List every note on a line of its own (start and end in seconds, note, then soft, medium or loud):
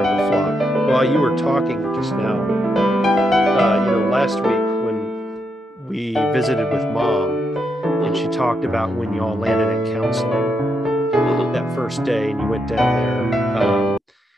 0.00 0.29 G3 medium
0.00 0.34 B3 soft
0.00 0.04 D4 soft
0.00 0.34 B4 medium
0.00 0.32 E5 medium
0.00 0.34 G5 medium
0.04 0.26 D4 soft
0.04 0.18 F#5 medium
0.18 0.32 G4 soft
0.18 0.32 D5 medium
0.32 1.12 D3 medium
0.32 0.60 E5 medium
0.47 0.68 A3 soft
0.60 0.82 B3 soft
0.60 0.73 D5 medium
0.75 0.96 A3 soft
0.75 0.88 B4 medium
0.88 1.10 B3 soft
0.88 1.15 C5 medium
1.02 1.15 E4 medium
1.15 1.95 E3 medium
1.15 2.52 B4 medium
1.31 1.52 B3 soft
1.43 1.65 E4 medium
1.57 1.78 B3 soft
1.70 1.91 E4 soft
1.84 1.97 G4 medium
1.97 2.76 C3 medium
2.11 2.32 G3 medium
2.24 2.46 A3 soft
2.36 2.59 G3 medium
2.49 2.72 A3 medium
2.64 2.78 E4 medium
2.76 3.58 G3 medium
2.76 3.04 B4 medium
2.90 3.13 B3 soft
3.04 3.27 E4 medium
3.04 3.19 G5 loud
3.17 3.41 B3 soft
3.17 3.32 E5 medium
3.32 3.55 E4 medium
3.32 3.46 F#5 loud
3.46 3.69 G4 medium
3.46 3.61 D5 medium
3.59 4.43 G3 medium
3.59 3.88 E5 loud
3.75 3.98 B3 medium
3.88 4.12 E4 soft
3.88 4.17 C#5 medium
4.02 4.25 B3 soft
4.15 4.39 E4 medium
4.15 4.44 B4 medium
4.31 4.46 G4 medium
4.44 5.05 A3 medium
4.44 5.13 E4 soft
4.44 5.87 A4 medium
6.15 6.61 D3 soft
6.15 6.42 A4 medium
6.15 6.42 D5 medium
6.15 6.44 F#5 medium
6.43 6.58 E5 medium
6.58 6.72 D5 medium
6.71 7.16 C#3 soft
6.71 7.00 E5 medium
6.99 7.52 F#4 soft
6.99 7.52 A4 medium
6.99 7.55 D5 medium
7.28 7.72 D3 soft
7.56 7.83 B4 medium
7.83 8.17 E3 medium
7.83 9.45 C#4 soft
7.83 8.24 E4 soft
7.83 9.47 A4 medium
8.25 8.58 E4 soft
8.66 8.99 F#2 soft
9.06 9.39 G2 soft
9.46 9.92 A2 medium
9.46 9.99 A4 medium
9.46 9.99 C#5 medium
9.46 10.02 E5 medium
10.03 10.47 B2 soft
10.03 10.17 D5 medium
10.17 10.31 B4 medium
10.31 10.82 E4 soft
10.31 10.83 A4 medium
10.31 10.86 C#5 medium
10.59 11.02 C#3 medium
10.85 11.13 A4 medium
11.13 11.46 B2 medium
11.13 12.75 D4 medium
11.13 12.75 E4 medium
11.13 12.79 G#4 medium
11.54 11.87 E3 medium
11.97 12.30 C#3 medium
12.39 12.71 C#2 medium
12.77 13.11 B2 medium
12.77 13.30 B4 medium
12.77 13.30 D5 medium
12.77 13.33 F#5 medium
13.20 13.53 A2 medium
13.32 13.60 E5 medium
13.60 13.94 G2 medium
13.60 13.98 G4 medium
13.60 13.98 B4 medium
13.60 13.98 D5 medium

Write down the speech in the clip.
of the flock. While you were talking just now, uh, you know, last week when we visited with mom and Uh-huh. she talked about when y'all landed in counseling Uh-huh. that first day and you went down there, um,